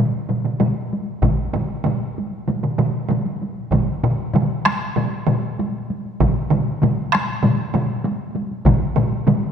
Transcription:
0.15 taiko high soft
0.29 taiko low-mid medium
0.29 taiko mid medium
0.29 taiko high soft
0.45 taiko low-mid medium
0.45 taiko mid medium
0.45 taiko high soft
0.60 taiko low-mid medium
0.60 taiko mid medium
0.60 taiko high medium
0.93 taiko high soft
1.09 taiko high soft
1.22 taiko medium
1.22 taiko low-mid medium
1.22 taiko mid medium
1.22 taiko high medium
1.39 taiko high soft
1.53 taiko low-mid medium
1.53 taiko mid medium
1.53 taiko high soft
1.71 taiko high soft
1.84 taiko low-mid medium
1.84 taiko mid medium
1.84 taiko high medium
2.02 taiko high soft
2.18 taiko high medium
2.33 taiko high soft
2.48 taiko low-mid medium
2.48 taiko mid medium
2.48 taiko high medium
2.63 taiko low-mid medium
2.63 taiko mid medium
2.63 taiko high soft
2.78 taiko low-mid loud
2.78 taiko mid medium
2.78 taiko high soft
2.95 taiko high soft
3.09 taiko low-mid medium
3.09 taiko mid medium
3.09 taiko high medium
3.25 taiko high soft
3.42 taiko high soft
3.58 taiko high soft
3.71 taiko medium
3.71 taiko low-mid medium
3.71 taiko mid loud
3.71 taiko high medium
3.89 taiko high soft
4.04 taiko low-mid medium
4.04 taiko mid medium
4.20 taiko high soft
4.34 taiko low-mid loud
4.34 taiko mid medium
4.34 taiko high medium
4.52 taiko high soft
4.65 taiko rim medium
4.65 taiko high medium
4.82 taiko high soft
4.96 taiko low-mid medium
4.96 taiko mid medium
4.96 taiko high medium
5.13 taiko high soft
5.27 taiko low-mid medium
5.27 taiko mid loud
5.27 taiko high medium
5.44 taiko high soft
5.60 taiko high medium
5.90 taiko high soft
6.05 taiko high soft
6.20 taiko medium
6.20 taiko low-mid loud
6.20 taiko mid loud
6.20 taiko high medium
6.37 taiko high soft
6.51 taiko low-mid medium
6.51 taiko mid medium
6.51 taiko high medium
6.68 taiko high soft
6.82 taiko low-mid medium
6.82 taiko mid medium
6.82 taiko high medium
6.99 taiko high soft
7.13 taiko rim medium
7.13 taiko high medium
7.30 taiko high soft
7.43 taiko low-mid medium
7.43 taiko mid medium
7.43 taiko high medium
7.60 taiko high soft
7.74 taiko low-mid loud
7.74 taiko mid medium
7.74 taiko high medium
7.91 taiko high soft
8.05 taiko high medium
8.36 taiko high medium
8.51 taiko high soft
8.65 taiko medium
8.65 taiko low-mid loud
8.65 taiko mid loud
8.65 taiko high medium
8.82 taiko high soft
8.96 taiko low-mid medium
8.96 taiko mid loud
8.96 taiko high medium
9.13 taiko high soft
9.27 taiko low-mid loud
9.27 taiko mid loud
9.27 taiko high medium
9.42 taiko high soft

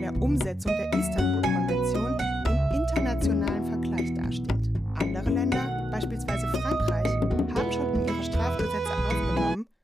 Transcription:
0.00 0.16 E2 medium
0.00 0.40 B2 medium
0.00 0.41 E3 medium
0.00 0.41 B3 medium
0.00 0.41 E4 medium
0.00 0.41 F#4 medium
0.15 0.40 C#2 medium
0.15 high bongo soft
0.41 0.65 F#2 loud
0.41 muted nylon-string guitar stroke medium
0.41 high bongo medium
0.66 1.15 D#2 medium
0.66 0.92 D#5 medium
0.66 high bongo soft
0.92 1.17 F#3 soft
0.92 1.17 A3 soft
0.92 1.17 C#4 medium
0.92 1.17 F#4 soft
0.92 1.18 E5 medium
0.92 high bongo medium
0.92 low bongo medium
0.92 claves medium
1.18 1.42 F#2 medium
1.18 1.43 F#3 medium
1.18 1.43 A3 medium
1.18 1.43 C#4 medium
1.18 1.43 F#4 medium
1.18 1.43 F#5 loud
1.18 high bongo soft
1.43 2.16 B1 medium
1.43 2.44 B2 medium
1.43 2.45 F#3 medium
1.43 2.45 B3 medium
1.43 2.45 C#4 medium
1.43 2.46 F#4 medium
1.43 1.68 G#5 loud
1.43 high bongo medium
1.43 claves medium
1.68 1.94 B4 medium
1.68 high bongo soft
1.94 2.19 D#5 medium
1.94 high bongo medium
2.19 2.44 B1 medium
2.19 2.44 F#5 loud
2.19 claves medium
2.45 2.70 C#2 loud
2.45 3.94 E5 medium
2.45 muted nylon-string guitar stroke medium
2.45 high bongo medium
2.71 3.19 B1 medium
2.71 high bongo soft
2.96 3.21 E3 soft
2.96 3.21 G#3 medium
2.96 3.21 C#4 medium
2.96 3.21 E4 medium
2.96 high bongo medium
2.96 low bongo medium
2.96 claves medium
3.21 3.46 D#2 loud
3.21 3.46 E3 medium
3.21 3.47 G#3 medium
3.21 3.47 C#4 medium
3.21 3.47 E4 medium
3.21 high bongo soft
3.47 4.25 E2 medium
3.47 4.48 B2 medium
3.47 4.48 E3 medium
3.47 4.49 B3 medium
3.47 4.49 E4 medium
3.47 4.49 F#4 medium
3.47 high bongo medium
3.98 high bongo medium
3.98 claves medium
4.23 4.48 B1 medium
4.23 high bongo soft
4.49 4.73 A1 loud
4.49 muted nylon-string guitar stroke medium
4.49 high bongo medium
4.75 5.24 G#1 medium
4.75 high bongo soft
5.00 5.25 E3 soft
5.00 5.25 G#3 medium
5.00 5.25 C#4 medium
5.00 5.25 E4 medium
5.00 high bongo medium
5.00 low bongo medium
5.00 claves medium
5.26 5.50 F#2 loud
5.26 5.52 G#3 medium
5.26 5.51 C#4 medium
5.26 5.51 E4 medium
5.26 high bongo soft
5.51 6.25 B1 medium
5.51 6.53 B2 medium
5.51 6.53 D#3 medium
5.51 6.53 A3 medium
5.51 6.54 B3 medium
5.51 6.54 F#4 medium
5.51 6.25 F#5 loud
5.51 high bongo medium
5.51 claves medium
5.78 high bongo soft
6.03 high bongo medium
6.28 6.77 B1 medium
6.28 6.53 E5 loud
6.28 claves medium
6.54 7.40 D#5 loud
6.54 muted nylon-string guitar stroke medium
6.54 high bongo medium
6.71 high bongo medium
6.80 7.28 A1 medium
6.88 high bongo medium
7.05 7.30 D#3 soft
7.05 7.30 A3 medium
7.05 7.30 B3 medium
7.05 7.29 F#4 medium
7.05 low bongo medium
7.05 claves medium
7.22 low bongo loud
7.30 7.55 D#2 loud
7.30 7.56 D#3 medium
7.30 7.56 A3 medium
7.30 7.56 B3 medium
7.30 7.55 F#4 medium
7.39 low bongo loud
7.55 7.93 E2 loud
7.55 8.57 B2 medium
7.55 8.59 E3 medium
7.55 8.58 G#3 medium
7.55 8.06 B3 medium
7.55 8.59 B3 medium
7.55 8.59 E4 medium
7.55 cowbell loud
7.95 8.32 E2 medium
8.08 8.58 E4 medium
8.08 cowbell medium
8.08 claves medium
8.33 8.58 E2 loud
8.33 9.38 B4 medium
8.33 cowbell medium
8.59 8.96 E2 medium
8.59 8.84 B4 medium
8.59 muted nylon-string guitar stroke medium
8.59 cowbell loud
8.85 9.35 G#4 medium
8.98 9.22 B1 medium
9.10 9.35 E3 medium
9.10 9.35 G#3 medium
9.10 9.36 B3 soft
9.10 9.35 E4 soft
9.10 cowbell medium
9.10 claves medium
9.23 9.56 B1 medium
9.36 9.56 E3 medium
9.36 9.56 G#3 medium
9.36 9.56 B3 medium
9.36 9.56 E4 medium
9.36 9.56 B4 medium
9.36 9.56 G#5 loud

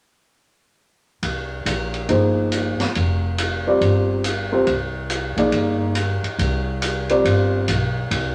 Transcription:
1.23 1.63 C2 medium
1.23 ride soft
1.66 2.06 A#1 medium
1.66 hi-hat pedal soft
1.66 ride medium
1.94 ride soft
2.09 2.76 G1 medium
2.09 2.74 F3 soft
2.09 2.74 A#3 soft
2.09 2.74 D#4 soft
2.09 2.75 G#4 soft
2.09 2.75 C5 soft
2.09 ride soft
2.52 hi-hat pedal soft
2.52 ride soft
2.80 muted upright bass stroke soft
2.80 snare soft
2.80 ride soft
2.95 3.78 F1 medium
2.95 ride soft
3.38 hi-hat pedal soft
3.38 ride soft
3.66 4.21 G3 soft
3.66 4.22 C4 soft
3.66 4.22 F4 soft
3.66 4.22 A#4 soft
3.66 4.22 D5 medium
3.81 4.63 G1 medium
3.81 ride soft
4.24 hi-hat pedal soft
4.24 ride soft
4.52 4.66 G3 medium
4.52 4.66 C4 medium
4.52 4.66 F4 soft
4.52 4.66 A#4 soft
4.52 4.66 C5 medium
4.67 5.34 C2 medium
4.67 ride soft
5.10 hi-hat pedal soft
5.10 ride soft
5.37 5.51 A#1 medium
5.37 5.93 A#3 soft
5.37 5.93 D#4 soft
5.37 5.93 G#4 soft
5.37 5.93 D5 soft
5.37 5.93 F5 medium
5.37 ride soft
5.52 6.20 G1 medium
5.52 ride soft
5.95 hi-hat pedal soft
5.95 ride soft
6.23 muted upright bass stroke soft
6.23 ride soft
6.38 7.21 C2 medium
6.38 ride soft
6.82 hi-hat pedal soft
6.82 ride soft
7.09 7.65 G3 soft
7.09 7.65 C4 soft
7.09 7.65 F4 soft
7.09 7.65 A#4 soft
7.09 7.65 D5 medium
7.09 ride soft
7.25 7.65 G1 medium
7.25 ride soft
7.68 8.08 B1 medium
7.68 hi-hat pedal soft
7.68 ride soft
8.11 8.35 C2 medium
8.11 ride soft

